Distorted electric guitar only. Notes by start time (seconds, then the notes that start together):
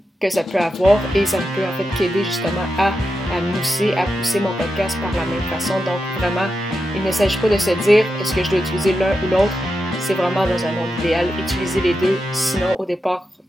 0.85 C3 G3 C4
1.11 F3 C4 F4
1.37 C4 G4 C5
1.91 A#3 F4 A#4
2.44 D#3 A#3 D#4
2.98 C3 G3 C4
3.25 F3 C4 F4
3.53 C4 G4 C5
4.05 A#3 F4 A#4
4.58 D#3 A#3 D#4
5.13 C3 G3 C4
5.39 F3 C4 F4
5.65 C4 G4 C5
6.18 A#3 F4 A#4
6.71 D#3 A#3 D#4
7.24 C3 G3 C4
7.51 F3 C4 F4
7.77 C4 G4 C5
8.30 D#3 A#3 D#4
8.85 C3 G3 C4
9.13 D#3 A#3 D#4
9.38 C3 G3 C4
9.65 F3 C4 F4
9.91 C4 G4 C5
10.45 A#3 F4 A#4
10.97 D#3 A#3 D#4
11.50 C3 G3 C4
11.77 F3 C4 F4
12.02 C4 G4 C5
12.56 A#3 F4 A#4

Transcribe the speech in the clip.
que, ça peut avoir et ça ne peut en fait qu'aider justement à, mousser, à pousser mon podcast par la même façon. Donc vraiment, il ne s'agit pas de se dire est-ce que je dois utiliser l'un ou l'autre? c'est vraiment dans un monde idéal, utilisez les deux. Sinon, au départ,